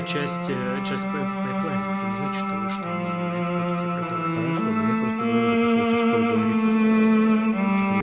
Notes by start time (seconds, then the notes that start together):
Already playing: F3 E6
0.47 G3
2.83 F3
4.02 E3
4.07 F3
4.15 E3
4.59 A3
5.18 A#3
6.36 A3
7.54 G3